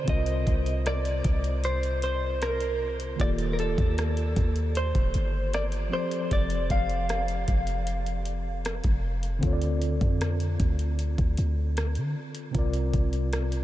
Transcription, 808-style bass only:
0, 0, Header, 1, 2, 480
1, 0, Start_track
1, 0, Tempo, 779221
1, 48, Time_signature, 4, 2, 24, 8
1, 8401, End_track
2, 0, Start_track
2, 0, Title_t, "808-style bass"
2, 0, Program_c, 0, 38
2, 49, Note_on_c, 0, 36, 102
2, 279, Note_off_c, 0, 36, 0
2, 290, Note_on_c, 0, 36, 103
2, 750, Note_off_c, 0, 36, 0
2, 768, Note_on_c, 0, 36, 97
2, 1944, Note_off_c, 0, 36, 0
2, 1970, Note_on_c, 0, 27, 107
2, 2315, Note_off_c, 0, 27, 0
2, 2330, Note_on_c, 0, 39, 103
2, 2674, Note_off_c, 0, 39, 0
2, 2689, Note_on_c, 0, 39, 94
2, 3034, Note_off_c, 0, 39, 0
2, 3050, Note_on_c, 0, 27, 97
2, 3164, Note_off_c, 0, 27, 0
2, 3173, Note_on_c, 0, 31, 99
2, 3631, Note_off_c, 0, 31, 0
2, 3890, Note_on_c, 0, 29, 110
2, 4119, Note_off_c, 0, 29, 0
2, 4129, Note_on_c, 0, 29, 105
2, 4589, Note_off_c, 0, 29, 0
2, 4609, Note_on_c, 0, 29, 95
2, 5424, Note_off_c, 0, 29, 0
2, 5449, Note_on_c, 0, 29, 102
2, 5794, Note_off_c, 0, 29, 0
2, 5809, Note_on_c, 0, 38, 102
2, 6154, Note_off_c, 0, 38, 0
2, 6168, Note_on_c, 0, 41, 101
2, 6514, Note_off_c, 0, 41, 0
2, 6528, Note_on_c, 0, 38, 98
2, 6874, Note_off_c, 0, 38, 0
2, 6890, Note_on_c, 0, 38, 101
2, 7004, Note_off_c, 0, 38, 0
2, 7013, Note_on_c, 0, 38, 99
2, 7372, Note_on_c, 0, 50, 99
2, 7382, Note_off_c, 0, 38, 0
2, 7484, Note_off_c, 0, 50, 0
2, 7730, Note_on_c, 0, 36, 110
2, 7959, Note_off_c, 0, 36, 0
2, 7970, Note_on_c, 0, 36, 100
2, 8401, Note_off_c, 0, 36, 0
2, 8401, End_track
0, 0, End_of_file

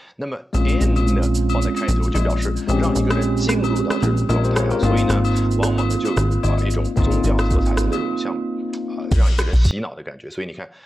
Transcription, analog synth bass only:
0, 0, Header, 1, 2, 480
1, 0, Start_track
1, 0, Tempo, 535714
1, 487, Time_signature, 4, 2, 24, 8
1, 8700, End_track
2, 0, Start_track
2, 0, Title_t, "Analog synth bass"
2, 0, Program_c, 0, 38
2, 487, Note_on_c, 0, 34, 92
2, 680, Note_off_c, 0, 34, 0
2, 728, Note_on_c, 0, 34, 90
2, 1501, Note_off_c, 0, 34, 0
2, 1688, Note_on_c, 0, 34, 96
2, 1881, Note_off_c, 0, 34, 0
2, 1927, Note_on_c, 0, 34, 92
2, 2314, Note_off_c, 0, 34, 0
2, 2407, Note_on_c, 0, 34, 100
2, 2601, Note_off_c, 0, 34, 0
2, 2648, Note_on_c, 0, 34, 93
2, 3421, Note_off_c, 0, 34, 0
2, 3607, Note_on_c, 0, 34, 95
2, 3800, Note_off_c, 0, 34, 0
2, 3847, Note_on_c, 0, 34, 87
2, 4234, Note_off_c, 0, 34, 0
2, 4326, Note_on_c, 0, 32, 99
2, 4520, Note_off_c, 0, 32, 0
2, 4566, Note_on_c, 0, 32, 93
2, 5341, Note_off_c, 0, 32, 0
2, 5526, Note_on_c, 0, 32, 102
2, 5720, Note_off_c, 0, 32, 0
2, 5768, Note_on_c, 0, 32, 85
2, 6154, Note_off_c, 0, 32, 0
2, 6247, Note_on_c, 0, 32, 94
2, 6440, Note_off_c, 0, 32, 0
2, 6489, Note_on_c, 0, 32, 92
2, 7069, Note_off_c, 0, 32, 0
2, 8700, End_track
0, 0, End_of_file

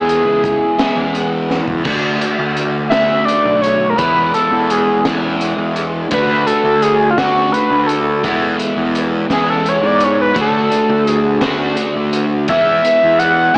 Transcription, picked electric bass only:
0, 0, Header, 1, 2, 480
1, 0, Start_track
1, 0, Tempo, 708383
1, 1260, Time_signature, 6, 3, 24, 8
1, 9198, End_track
2, 0, Start_track
2, 0, Title_t, "Picked electric bass"
2, 0, Program_c, 0, 34
2, 0, Note_on_c, 0, 40, 86
2, 172, Note_off_c, 0, 40, 0
2, 172, Note_on_c, 0, 37, 79
2, 389, Note_off_c, 0, 37, 0
2, 655, Note_on_c, 0, 40, 81
2, 1084, Note_off_c, 0, 40, 0
2, 1137, Note_on_c, 0, 40, 62
2, 1245, Note_off_c, 0, 40, 0
2, 1255, Note_on_c, 0, 38, 87
2, 1471, Note_off_c, 0, 38, 0
2, 1619, Note_on_c, 0, 38, 84
2, 1940, Note_off_c, 0, 38, 0
2, 1978, Note_on_c, 0, 38, 98
2, 2193, Note_off_c, 0, 38, 0
2, 2336, Note_on_c, 0, 35, 84
2, 2700, Note_off_c, 0, 35, 0
2, 2700, Note_on_c, 0, 40, 108
2, 2914, Note_off_c, 0, 40, 0
2, 3056, Note_on_c, 0, 40, 82
2, 3379, Note_off_c, 0, 40, 0
2, 3424, Note_on_c, 0, 40, 90
2, 3744, Note_off_c, 0, 40, 0
2, 3784, Note_on_c, 0, 40, 79
2, 4104, Note_off_c, 0, 40, 0
2, 4141, Note_on_c, 0, 38, 89
2, 4355, Note_off_c, 0, 38, 0
2, 4497, Note_on_c, 0, 38, 75
2, 4820, Note_off_c, 0, 38, 0
2, 4864, Note_on_c, 0, 38, 96
2, 5077, Note_off_c, 0, 38, 0
2, 5221, Note_on_c, 0, 38, 84
2, 5584, Note_off_c, 0, 38, 0
2, 5584, Note_on_c, 0, 40, 102
2, 5797, Note_off_c, 0, 40, 0
2, 5943, Note_on_c, 0, 40, 79
2, 6263, Note_off_c, 0, 40, 0
2, 6301, Note_on_c, 0, 40, 96
2, 6622, Note_off_c, 0, 40, 0
2, 6659, Note_on_c, 0, 44, 78
2, 6981, Note_off_c, 0, 44, 0
2, 7021, Note_on_c, 0, 38, 91
2, 7236, Note_off_c, 0, 38, 0
2, 7379, Note_on_c, 0, 38, 84
2, 7701, Note_off_c, 0, 38, 0
2, 7737, Note_on_c, 0, 38, 109
2, 7953, Note_off_c, 0, 38, 0
2, 8106, Note_on_c, 0, 38, 80
2, 8461, Note_off_c, 0, 38, 0
2, 8461, Note_on_c, 0, 40, 110
2, 8675, Note_off_c, 0, 40, 0
2, 8830, Note_on_c, 0, 40, 78
2, 9147, Note_off_c, 0, 40, 0
2, 9198, End_track
0, 0, End_of_file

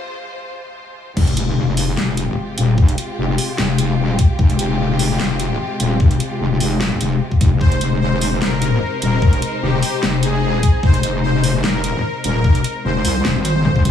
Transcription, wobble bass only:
0, 0, Header, 1, 2, 480
1, 0, Start_track
1, 0, Key_signature, -4, "minor"
1, 0, Tempo, 402685
1, 1392, Time_signature, 4, 2, 24, 8
1, 16577, End_track
2, 0, Start_track
2, 0, Title_t, "Wobble bass"
2, 0, Program_c, 0, 39
2, 1392, Note_on_c, 0, 29, 96
2, 1614, Note_off_c, 0, 29, 0
2, 1631, Note_on_c, 0, 29, 101
2, 2334, Note_off_c, 0, 29, 0
2, 2352, Note_on_c, 0, 29, 96
2, 2814, Note_off_c, 0, 29, 0
2, 3072, Note_on_c, 0, 27, 96
2, 3294, Note_off_c, 0, 27, 0
2, 3312, Note_on_c, 0, 29, 96
2, 3534, Note_off_c, 0, 29, 0
2, 3792, Note_on_c, 0, 29, 97
2, 4014, Note_off_c, 0, 29, 0
2, 4272, Note_on_c, 0, 29, 99
2, 4773, Note_off_c, 0, 29, 0
2, 4773, Note_on_c, 0, 28, 99
2, 4974, Note_off_c, 0, 28, 0
2, 5232, Note_on_c, 0, 29, 99
2, 5454, Note_off_c, 0, 29, 0
2, 5472, Note_on_c, 0, 29, 102
2, 6174, Note_off_c, 0, 29, 0
2, 6192, Note_on_c, 0, 29, 99
2, 6654, Note_off_c, 0, 29, 0
2, 6912, Note_on_c, 0, 27, 98
2, 7134, Note_off_c, 0, 27, 0
2, 7152, Note_on_c, 0, 29, 95
2, 7374, Note_off_c, 0, 29, 0
2, 7632, Note_on_c, 0, 29, 100
2, 7854, Note_off_c, 0, 29, 0
2, 7872, Note_on_c, 0, 29, 96
2, 8334, Note_off_c, 0, 29, 0
2, 8352, Note_on_c, 0, 29, 101
2, 8574, Note_off_c, 0, 29, 0
2, 8832, Note_on_c, 0, 29, 99
2, 9054, Note_off_c, 0, 29, 0
2, 9072, Note_on_c, 0, 29, 93
2, 9294, Note_off_c, 0, 29, 0
2, 9312, Note_on_c, 0, 29, 100
2, 10014, Note_off_c, 0, 29, 0
2, 10031, Note_on_c, 0, 29, 98
2, 10494, Note_off_c, 0, 29, 0
2, 10752, Note_on_c, 0, 27, 99
2, 10974, Note_off_c, 0, 27, 0
2, 10992, Note_on_c, 0, 29, 96
2, 11214, Note_off_c, 0, 29, 0
2, 11471, Note_on_c, 0, 29, 100
2, 11694, Note_off_c, 0, 29, 0
2, 11952, Note_on_c, 0, 29, 99
2, 12452, Note_off_c, 0, 29, 0
2, 12452, Note_on_c, 0, 28, 99
2, 12654, Note_off_c, 0, 28, 0
2, 12912, Note_on_c, 0, 29, 98
2, 13134, Note_off_c, 0, 29, 0
2, 13152, Note_on_c, 0, 29, 100
2, 13854, Note_off_c, 0, 29, 0
2, 13872, Note_on_c, 0, 29, 97
2, 14334, Note_off_c, 0, 29, 0
2, 14592, Note_on_c, 0, 27, 100
2, 14814, Note_off_c, 0, 27, 0
2, 14831, Note_on_c, 0, 29, 97
2, 15054, Note_off_c, 0, 29, 0
2, 15312, Note_on_c, 0, 29, 96
2, 15534, Note_off_c, 0, 29, 0
2, 15552, Note_on_c, 0, 36, 103
2, 15774, Note_off_c, 0, 36, 0
2, 15792, Note_on_c, 0, 29, 98
2, 15899, Note_off_c, 0, 29, 0
2, 15919, Note_on_c, 0, 32, 99
2, 16379, Note_off_c, 0, 32, 0
2, 16399, Note_on_c, 0, 29, 98
2, 16577, Note_off_c, 0, 29, 0
2, 16577, End_track
0, 0, End_of_file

